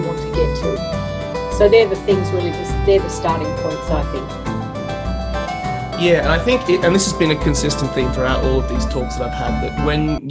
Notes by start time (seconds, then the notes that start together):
Already playing: D3 A4
0.02 A3 C4 F#4, pandeiro
0.17 pandeiro, maracas, surdo
0.33 A2 D3 B4, pandeiro, maracas, surdo
0.48 A3 C4 F#4, pandeiro, maracas
0.62 E2 D5, pandeiro, maracas
0.76 F#2 E5, pandeiro, maracas
0.92 G2 G3 B3 D4 G4 B4 D5, pandeiro, maracas, surdo
1.08 muted cavaquinho stroke, pandeiro, maracas
1.20 D4 G4 B4 D5, pandeiro
1.34 G4 B4 D5, pandeiro, maracas, surdo
1.51 G2 D3 G3 B3 D4, pandeiro, maracas, surdo
1.66 G4 B4 D5, pandeiro, maracas, surdo
1.80 D4 F#4 G4 B4 D5, pandeiro
1.93 E3 B3 D4 G4 B4 D5, pandeiro, maracas, surdo
2.10 G2 E4 G4 B4 D5, pandeiro, maracas, surdo
2.25 G4 B4 D5, pandeiro, maracas
2.38 E3 B3 D4 G4, muted cavaquinho stroke, pandeiro
2.52 G4 B4 D5, pandeiro, maracas, surdo
2.69 G2 B2, pandeiro, maracas, surdo
2.84 E3 B3 D4 G4 B4 D5, pandeiro, maracas
2.97 E4 G4 A4 B4 D5, pandeiro
3.11 G4 B4 D5, pandeiro, maracas
3.28 G2 E3 B3 C4 G4 B4 C5 E5, pandeiro, maracas, surdo
3.44 C5, muted cavaquinho stroke, pandeiro, maracas
3.56 G4 B4 C5 E5, pandeiro
3.70 B4 C5 E5, pandeiro, maracas, surdo
3.87 G2 E3 B3 C4, pandeiro, maracas, surdo
4.01 B4 C5 D5 E5, pandeiro, maracas, surdo
4.15 G4 B4 C5 E5, pandeiro
4.29 G3 C4 E4 B4 C5 E5, pandeiro, maracas, surdo
4.45 A2 A4 C5 E5 G5, pandeiro, maracas, surdo
4.60 C5 E5 G5, pandeiro, maracas
4.74 G3 C4 E4 D5, muted cavaquinho stroke, pandeiro
4.88 C5 E5 G5, pandeiro, maracas, surdo
5.05 F#2 E3 E5, pandeiro, maracas, surdo
5.19 C4 E4 C5 E5 G5, pandeiro, maracas
5.33 A4 C5 D5 E5 G5, pandeiro
5.47 C5 E5 F#5 G5, pandeiro, maracas
5.63 B2 G3 D4 F#4 G4 B4 D5, pandeiro, maracas, surdo
5.79 muted cavaquinho stroke, pandeiro, maracas
5.92 F#4 G4 B4 D5 E5, pandeiro
6.06 G4 B4 D5, pandeiro, maracas, surdo
6.23 G2 B2 G3 D4 F#4 D5, pandeiro, maracas, surdo
6.38 G4 B4 D5, pandeiro, maracas, surdo
6.51 F#4 G4 B4 C5 D5, pandeiro, maracas
6.65 A3 E4 G4 B4 D5, pandeiro, maracas, surdo
6.81 C3 E4 A4 C5 E5, pandeiro, maracas, surdo
6.97 A4 C5 E5, pandeiro, maracas
7.10 A3 E4 G4, muted cavaquinho stroke, pandeiro, surdo
7.24 A4 C5 E5, pandeiro, maracas, surdo
7.41 C#3 G3 B4, pandeiro, maracas, surdo
7.56 A3 E4 G4 A4 C5 E5, pandeiro, maracas
7.69 E4 A4 C5 D5 E5, pandeiro, maracas
7.83 A4 C5 E5, pandeiro, maracas
7.99 D2 A3 C4 D4 A4 C5 D5, surdo
8.16 D5
8.28 D2 A3 C4 D4 A4 C5 D5 E5, surdo
8.43 D2 A3 C4 D4 A4 C5 D5, surdo
8.60 D5
8.74 D2 A3 C4 D4 A4 C5 D5, surdo
8.88 E5
9.01 F#5
9.47 D2 A3 C4 D4 A4 C5 D5, surdo
9.77 D2 A3 C4 D4 A4 C5 D5, surdo
10.08 E5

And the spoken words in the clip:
want to get to. So they're the things really they're the starting points i think. Yeah and i think it, and this has been a consistent theme throughout all of these talks that i've had that when